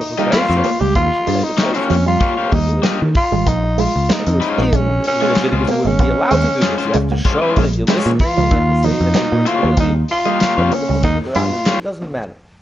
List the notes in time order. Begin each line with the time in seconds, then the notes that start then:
Already playing: D#4
0.01 open hi-hat
0.17 G3 A#3 D#4 F4 G4 D#5, closed hi-hat
0.31 A#3 F4 G4 C#5, muted clean electric guitar stroke, muted picked electric bass stroke, snare, clap, closed hi-hat
0.48 F2 A#3 F4 G4 C#5
0.64 A#3, open hi-hat
0.80 C#2 G3 G4
0.95 D#2 A#3 F4, kick, closed hi-hat
1.27 G2 G3, open hi-hat
1.43 D#4, muted clean electric guitar stroke
1.57 A#3 F4 G4 C#5, muted clean electric guitar stroke, snare, clap, closed hi-hat
1.74 A#3 C#4 F4 G4 C#5, closed hi-hat
1.90 F2 F3, open hi-hat
2.06 G3 F4
2.20 A#3 F4 G4 C#5, kick, closed hi-hat
2.38 A#3 F4 G4 C#5
2.52 D#2 G3 D#4, kick, open hi-hat
2.69 closed hi-hat
2.82 A#3 F4 G4 D#5, snare, clap, closed hi-hat
3.02 D#3
3.15 F4, muted clean electric guitar stroke, kick, open hi-hat
3.32 G#1 G3
3.46 A#1 A#3 D#4, kick, closed hi-hat
3.64 muted clean electric guitar stroke
3.78 G#3 F4, open hi-hat
3.96 C#2
4.09 A#3 D#4, muted picked electric bass stroke, snare, clap, closed hi-hat
4.27 F2, muted clean electric guitar stroke, closed hi-hat
4.40 G#3 C#4 F4 C5, closed hi-hat
4.58 A#1 A#3
4.73 A#1 G#3 C#4, kick, closed hi-hat
4.89 muted clean electric guitar stroke
5.04 C#4, open hi-hat
5.21 G#3 C#4 F4 C#5
5.35 G#3 C#4 F4 C5, muted picked electric bass stroke, muted clean electric guitar stroke, snare, clap, closed hi-hat
5.53 C#2 G#3 C#4 F4 C5
5.67 A#3, open hi-hat
5.85 G#1 G#3 C#4
5.99 A#1 A#3, kick, closed hi-hat
6.31 D#2 G#3, open hi-hat
6.48 muted clean electric guitar stroke
6.62 G#3 C#4 F4 C5, muted clean electric guitar stroke, snare, clap, closed hi-hat
6.78 G#3 C#4 F4 C5, closed hi-hat
6.94 C#2 G#3, closed hi-hat
7.12 A#3
7.25 G#3 C#4 F4 C5, kick, closed hi-hat
7.42 G#3 C#4 F4 C5
7.56 A#1 G#3, kick, open hi-hat
7.73 closed hi-hat
7.87 G#3 C#4 F4 C#5, snare, clap, closed hi-hat
8.06 A#2
8.19 F4, muted clean electric guitar stroke, kick, open hi-hat
8.37 C#2 F3
8.51 D#2 D#3, kick, closed hi-hat
8.69 muted clean electric guitar stroke
8.83 F3 D#4, open hi-hat
9.01 F2
9.14 A#3, muted picked electric bass stroke, snare, clap, closed hi-hat
9.32 A#2, muted clean electric guitar stroke
9.46 A#3 F4 G4 C#5, closed hi-hat
9.63 D#2 A#3
9.77 D#2 G3 D#4, kick, closed hi-hat
9.94 muted clean electric guitar stroke
10.08 F4, open hi-hat
10.25 G3 A#3 F4 G4 D#5, closed hi-hat
10.40 A#3 F4 G4 C#5, muted clean electric guitar stroke, muted picked electric bass stroke, snare, clap, closed hi-hat
10.57 F2 A#3 F4 G4 C#5
10.72 A#3 C#4, open hi-hat
10.89 C#2 G3
11.03 D#2 A#3 D#4, kick, closed hi-hat
11.35 G2 A#3 F4, open hi-hat
11.53 muted clean electric guitar stroke
11.66 A#3 F4 G4 C#5, muted clean electric guitar stroke, snare, clap, closed hi-hat